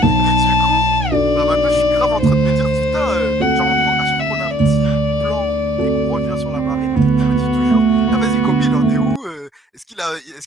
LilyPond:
<<
  \new Staff \with { instrumentName = "Violin" } { \time 6/8 \key b \minor \tempo 4. = 53 a''4. d''4. | c''4. fis''4 e''8 | d''2~ d''8 r8 | fis'2. | }
  \new Staff \with { instrumentName = "Felt piano" } { \time 6/8 \key b \minor b,,4. <d' fis' a'>4. | d,4. <c' fis' a'>4. | d,4. <c' fis' a'>4. | d,8 b8 a8 b8 d8 b8 | }
  \new Staff \with { instrumentName = "Cello" } { \time 6/8 \key b \minor r2. | r2. | r2 r8 c'8 | b4 a8 b4 a8 | }
>>